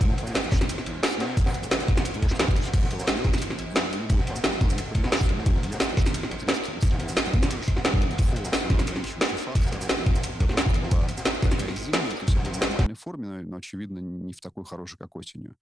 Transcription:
0.01 kick, closed hi-hat, ride, shaker
0.10 snare
0.18 closed hi-hat, ride, shaker
0.27 snare, shaker
0.35 snare, closed hi-hat, ride, shaker
0.44 snare, shaker
0.52 kick, snare, closed hi-hat, ride
0.61 snare, shaker
0.69 closed hi-hat, ride, shaker
0.78 snare
0.86 closed hi-hat, ride
1.03 snare, closed hi-hat, ride, shaker
1.20 snare, closed hi-hat, ride
1.29 snare
1.37 kick, closed hi-hat, ride, shaker
1.46 snare, ride
1.54 snare, closed hi-hat, shaker
1.63 ride, shaker
1.71 snare, closed hi-hat, ride, shaker
1.80 snare, closed hi-hat, shaker
1.88 kick, closed hi-hat, ride
1.97 snare, shaker
2.05 closed hi-hat, ride, shaker
2.14 closed hi-hat
2.22 kick, closed hi-hat, ride
2.31 snare
2.39 snare, closed hi-hat, ride, shaker
2.48 kick, shaker
2.56 closed hi-hat, ride
2.65 snare, closed hi-hat
2.73 kick, closed hi-hat, ride, crash, shaker
2.83 snare
2.90 closed hi-hat, ride, shaker
2.99 snare, shaker
3.07 snare, closed hi-hat, ride, shaker
3.17 snare, shaker
3.24 kick, snare, closed hi-hat, ride
3.33 snare, shaker
3.42 closed hi-hat, ride, shaker
3.50 snare
3.59 closed hi-hat, ride
3.76 snare, closed hi-hat, ride, shaker
3.93 closed hi-hat, ride
4.09 kick, closed hi-hat, ride, shaker
4.19 snare
4.27 snare, closed hi-hat, ride, shaker
4.35 snare, shaker
4.44 snare, closed hi-hat, ride, shaker
4.53 snare, shaker
4.61 kick, closed hi-hat, ride
4.70 snare, shaker
4.78 closed hi-hat, ride, shaker
4.95 kick, closed hi-hat, ride
5.04 snare
5.12 snare, closed hi-hat, ride, shaker
5.21 kick
5.29 closed hi-hat, ride
5.38 snare
5.46 kick, closed hi-hat, ride, shaker
5.55 snare
5.63 closed hi-hat, ride, shaker
5.72 snare, shaker
5.80 snare, closed hi-hat, ride, shaker
5.89 snare, shaker
5.97 kick, snare, closed hi-hat, ride
6.06 snare, shaker
6.14 closed hi-hat, ride, shaker
6.23 snare
6.31 closed hi-hat, ride
6.48 snare, closed hi-hat, ride, shaker
6.65 closed hi-hat, ride
6.82 kick, closed hi-hat, ride, shaker
6.91 snare
6.99 snare, closed hi-hat, ride, shaker
7.08 snare, shaker
7.16 snare, closed hi-hat, ride, shaker
7.26 snare, closed hi-hat, shaker
7.33 kick, closed hi-hat, ride
7.42 snare, shaker
7.50 closed hi-hat, ride, shaker
7.68 kick, closed hi-hat, ride
7.76 snare
7.85 snare, closed hi-hat, ride, shaker
7.94 kick
8.02 closed hi-hat, ride
8.11 snare, closed hi-hat
8.18 kick, closed hi-hat, ride, shaker
8.28 snare
8.36 closed hi-hat, ride, shaker
8.45 snare, shaker
8.52 snare, closed hi-hat, ride, shaker
8.62 snare, shaker
8.70 kick, snare, closed hi-hat, ride
8.79 snare, shaker
8.87 closed hi-hat, ride, shaker
8.96 snare
9.04 closed hi-hat, ride
9.21 snare, closed hi-hat, ride, shaker
9.38 closed hi-hat, ride
9.55 kick, closed hi-hat, ride, shaker
9.65 snare
9.72 snare, closed hi-hat, ride, shaker
9.81 snare, shaker
9.89 snare, closed hi-hat, ride, shaker
9.98 snare, shaker
10.06 kick, closed hi-hat, ride
10.15 snare, shaker
10.23 closed hi-hat, ride, shaker
10.40 kick, closed hi-hat, ride
10.49 snare
10.57 snare, closed hi-hat, ride, shaker
10.66 kick
10.74 closed hi-hat, ride
10.83 snare
10.91 kick, closed hi-hat, ride, shaker
11.00 snare
11.09 closed hi-hat, ride, shaker
11.17 snare, shaker
11.25 snare, closed hi-hat, ride, shaker
11.34 snare, shaker
11.42 kick, snare, closed hi-hat, ride
11.51 snare, shaker
11.59 closed hi-hat, ride, shaker
11.68 snare
11.76 closed hi-hat, ride
11.93 snare, closed hi-hat, ride, shaker
12.11 closed hi-hat, ride
12.28 kick, closed hi-hat, ride, shaker
12.37 snare
12.45 snare, closed hi-hat, ride, shaker
12.53 snare, shaker
12.61 snare, closed hi-hat, ride, shaker
12.71 snare, closed hi-hat, shaker
12.79 kick, snare, closed hi-hat, ride

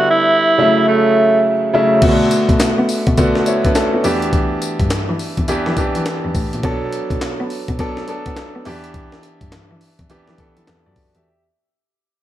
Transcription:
Already playing: D3 G3 B3 E4
0.11 E4
0.58 C#3 F#3 A3 E4
0.88 A3
1.73 C#3 F#3 A3 E4
2.02 B2 C#3 A3 B3 F#4, kick, closed hi-hat, crash
2.09 D3
2.31 closed hi-hat, tambourine
2.49 B2, kick, closed hi-hat
2.60 B3, snare, clap, closed hi-hat, tambourine
2.78 B3
2.89 open hi-hat, tambourine
3.07 B2, kick, closed hi-hat
3.17 D3 A3 B3 F#4, kick, closed hi-hat, tambourine
3.35 snare
3.46 B3 E4 C#5, closed hi-hat, tambourine
3.65 B3 D4 B4, kick, closed hi-hat
3.75 C#4 A4, snare, clap, closed hi-hat, tambourine
3.94 A3 B3 F#4
4.04 E2 E3 B3 D4 G4, open hi-hat, tambourine
4.22 closed hi-hat
4.33 kick, closed hi-hat
4.62 closed hi-hat, tambourine
4.80 G2, kick, closed hi-hat
4.90 E3, snare, clap, closed hi-hat, tambourine
5.09 E3
5.19 open hi-hat, tambourine
5.37 E2, kick, closed hi-hat
5.48 E3 B3 D4 G4, closed hi-hat, tambourine
5.66 E3, snare
5.77 E3 B3 D4 G4, kick, closed hi-hat, tambourine
5.95 E3, closed hi-hat
6.06 snare, clap, closed hi-hat, tambourine
6.25 E2
6.35 A2, kick, open hi-hat, tambourine
6.53 A#2, closed hi-hat
6.63 B2 F#3 B3 D4 A4, kick, closed hi-hat
6.93 closed hi-hat
7.10 B2, kick, closed hi-hat
7.21 B3, snare, clap, closed hi-hat
7.40 B3
7.50 open hi-hat
7.68 B2, kick, closed hi-hat
7.79 F#3 B3 D4 A4, kick, closed hi-hat
7.97 snare
8.08 F#3 B3 D4 A4, closed hi-hat
8.26 B3, kick, closed hi-hat
8.36 snare, clap, closed hi-hat
8.55 B3
8.65 E2 E3 B3 D4 G4, open hi-hat
8.84 closed hi-hat
8.94 kick, closed hi-hat
9.12 snare
9.23 closed hi-hat
9.41 G2, kick, closed hi-hat
9.52 E3, snare, clap, closed hi-hat
9.71 E3
9.81 open hi-hat
9.99 E2, kick, closed hi-hat
10.10 E3 B3 D4 G4, closed hi-hat
10.28 E3, snare
10.38 E3 B3 D4 A4, kick, closed hi-hat
10.57 E3, closed hi-hat
10.67 E2 D4 B4, snare, clap, closed hi-hat
10.86 F#2 F#4 D5
10.96 kick, open hi-hat
11.15 E2 G4 E5, closed hi-hat

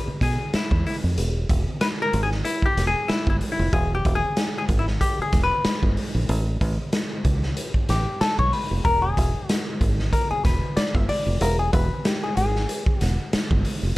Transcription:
Already playing: B4
0.08 muted fingered electric bass stroke
0.21 B2 G#4, kick, snare, closed hi-hat
0.54 E4, muted fingered electric bass stroke, snare, closed hi-hat
0.71 E2, kick
0.86 E4, open hi-hat
1.04 F2
1.18 E1, closed hi-hat
1.49 E1, kick, closed hi-hat
1.81 B4, snare, closed hi-hat
2.02 A#4
2.13 G#1, closed hi-hat
2.23 G#4
2.32 snare
2.45 E4, closed hi-hat
2.62 G4, muted fingered electric bass stroke, kick
2.77 E1, snare, closed hi-hat
2.87 G#4
3.08 E4, muted fingered electric bass stroke, snare, closed hi-hat
3.27 G1 E4, kick
3.41 open hi-hat
3.52 E4
3.59 F1
3.73 E1 G#4, kick, closed hi-hat
3.95 G4
4.05 E1, kick, closed hi-hat
4.15 G#4
4.37 snare, closed hi-hat
4.58 G#4
4.69 G#1, kick, closed hi-hat
4.79 E4
4.88 snare
5.01 G4, kick, closed hi-hat
5.19 G#4, muted fingered electric bass stroke
5.33 E1, kick, snare, closed hi-hat
5.43 B4
5.65 muted fingered electric bass stroke, snare, closed hi-hat
5.83 G1, kick
5.97 open hi-hat
6.15 A#1
6.29 A1, closed hi-hat
6.61 A1, kick, closed hi-hat
6.93 snare, closed hi-hat
7.25 C#2, kick, closed hi-hat
7.43 snare
7.57 closed hi-hat
7.74 muted fingered electric bass stroke, kick
7.89 A1 G4, snare, closed hi-hat
8.21 A4, muted fingered electric bass stroke, snare, closed hi-hat
8.39 B1 C#5, kick
8.53 B4, open hi-hat
8.71 F1
8.85 E1 A#4, kick, closed hi-hat
9.02 G#4
9.17 E1, kick, closed hi-hat
9.48 F#4, snare, closed hi-hat
9.81 G#1, kick, closed hi-hat
9.99 snare
10.13 A#4, kick, closed hi-hat
10.31 G#4, muted fingered electric bass stroke
10.45 E1 B4, kick, snare, closed hi-hat
10.76 D5, muted fingered electric bass stroke, snare, closed hi-hat
10.95 G1 E5, kick
11.09 D5, open hi-hat
11.26 F1
11.41 E1 A#4, closed hi-hat
11.59 G#4
11.73 E1 B4, kick, closed hi-hat
12.05 G4, snare, closed hi-hat
12.24 G#4
12.37 G#1 G#4, closed hi-hat
12.56 snare
12.69 closed hi-hat
12.86 muted fingered electric bass stroke, kick
13.01 E1 F#4, snare, closed hi-hat
13.33 muted fingered electric bass stroke, snare, closed hi-hat
13.51 G1, kick
13.65 open hi-hat
13.83 F1

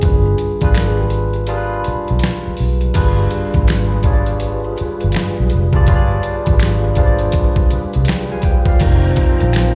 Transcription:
Already playing: G#4
0.01 G1 G3 D4 F4 G#4 B4, kick, closed hi-hat, maracas
0.25 maracas
0.38 closed hi-hat, maracas
0.61 G#1 G3 D4 F4 G#4 B4, kick, closed hi-hat, maracas
0.74 finger snap, snare, closed hi-hat, maracas
0.78 A#4, finger snap
0.89 G#4
0.99 G4, maracas
1.06 G#4, closed hi-hat
1.13 maracas
1.33 closed hi-hat, maracas
1.47 G3 D4 F4 G#4, closed hi-hat, maracas
1.51 A#4
1.57 B4
1.73 maracas
1.84 muted fingered electric bass stroke, closed hi-hat, maracas
2.08 B1, closed hi-hat, maracas
2.19 closed hi-hat
2.24 finger snap, snare, maracas
2.46 muted fingered electric bass stroke, maracas
2.57 B1, open hi-hat, maracas
2.81 closed hi-hat, maracas
2.94 G1 G3 D4 F4 G#4 B4, kick, closed hi-hat, crash, maracas
3.19 maracas
3.31 closed hi-hat
3.54 G#1, kick, closed hi-hat, maracas
3.68 finger snap, snare, closed hi-hat, maracas
3.70 finger snap
3.92 maracas
4.03 G3 D4 F4 G#4 C#5, kick, closed hi-hat
4.13 D5
4.26 closed hi-hat, maracas
4.40 closed hi-hat, maracas
4.64 maracas
4.77 closed hi-hat, maracas
4.81 muted fingered electric bass stroke
5.00 closed hi-hat, maracas
5.04 G1
5.12 finger snap, closed hi-hat, maracas
5.16 finger snap, snare
5.36 B1, maracas
5.50 F1, closed hi-hat, maracas
5.73 G3 D4 F4 G#4 D5, kick, maracas
5.86 G1 G3 D4 F4 G#4 C#5, kick, closed hi-hat, maracas
5.96 D5
6.10 maracas
6.23 closed hi-hat
6.46 G#1, kick, closed hi-hat, maracas
6.60 finger snap, snare, closed hi-hat, maracas
6.63 finger snap
6.84 maracas
6.95 G3 D4 F4 G#4, kick, closed hi-hat
7.00 C5
7.06 D5
7.19 closed hi-hat, maracas
7.32 kick, closed hi-hat, maracas
7.56 kick, maracas
7.70 muted fingered electric bass stroke, closed hi-hat, maracas
7.93 C2, closed hi-hat, maracas
8.05 G5, finger snap, closed hi-hat, maracas
8.09 finger snap, snare
8.31 F5 G#5, maracas
8.42 F3 G5, kick, closed hi-hat, maracas
8.66 D5 F5, kick, maracas
8.80 F1 G2 D#3 F3 C4 D#4 G4 A#4 G5 A#5, kick, closed hi-hat, crash, maracas
8.84 A#4
9.04 maracas
9.16 kick, closed hi-hat, maracas
9.40 A#1, closed hi-hat, maracas
9.53 finger snap, snare, closed hi-hat, maracas
9.56 finger snap

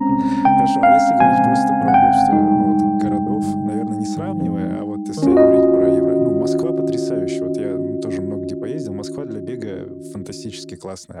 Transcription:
Already playing: G#3 C4 C#4 A#5
0.09 C2
0.45 C#2 G5
0.83 F5
1.20 A#1 C#3 G#3 C4 G#5
1.44 A#2
1.81 A#1
1.88 F#5
1.94 G1 G5
2.31 F1 G3 G#3 D#4
3.05 F1
3.42 G1
4.17 G#1
4.40 F2
5.17 D#3
5.22 C#4
5.27 D#2 F4
5.32 F#4
5.37 D#5

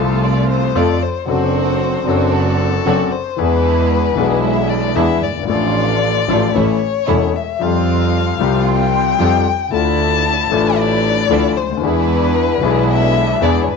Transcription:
Already playing: C2 C3 F3 A3 C4 F4 A4
0.24 D5
0.49 C5
0.75 F2 F3 A3 C4 F4 A4 D5
1.02 C5
1.27 F#1 F#2 F#3 C4 D4 F#4 A4 C5
2.05 F#1 F#2 F#3 C4 D4 F#4
2.09 A4
2.32 A4
2.85 F#1 F#2 F#3 C4 D4 F#4 A4
3.12 C5
3.36 E2 E3 G#3 B3 D4 E4 B4
3.41 G#4
4.15 B1 B2 E3 G#3 B3 D4 E4
4.19 G#4
4.43 E5
4.69 D5
4.95 E2 E3 G#3 B3 D4 E4 G#4 E5
5.23 G1 D5
5.30 F#1
5.37 G1
5.43 G#1
5.47 A1 A2 F3 A3 D4 F4 A4 D5
6.28 A1 A2 F3 A3 D4 F4 A4
6.55 A1 A2 E3 A3 C#4 E4 A4 C#5
7.07 E1 E2 E3 A3 C#4 E4 A4
7.36 E5
7.60 F2 F3 G3 C4 F4 G4 F5
8.39 C2 C3 F3 G3 C4 F4 G4
8.68 G5
9.19 F2 F3 G3 C4 F4 G4
9.71 D2 D3 A3 D4 E4 F4 A5
10.50 A1 A2 A3 D4 E4 F4
10.79 D5
11.29 D2 D3 E3 F3 A3 D4 E4 F4
11.56 D2 C5
11.63 C#2
11.71 D2
11.77 D#2
11.81 E2 E3 G#3 B3 D4 E4 G#4 B4
12.61 B1 B2 E3 G#3 B3 D4 E4
12.65 G#4
12.89 E5
13.41 E2 E3 G#3 B3 D4 E4 G#4 D5
13.62 C#5
13.68 G1 B4

